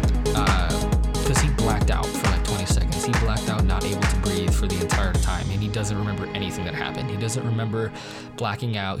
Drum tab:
CC |----------------|----------------|--------------x-|----------------|
HH |xxoxxxoxxxoxxxox|xxoxxxoxxxoxxxox|xxoxxxoxxxoxxx--|----------------|
CP |----x-------x---|----x-------x---|----x-------x---|----------------|
BD |o---o---o---o---|o---o---o---o---|o---o---o---o-o-|----------------|

CC |----------------|
HH |----------------|
CP |----------------|
BD |----------------|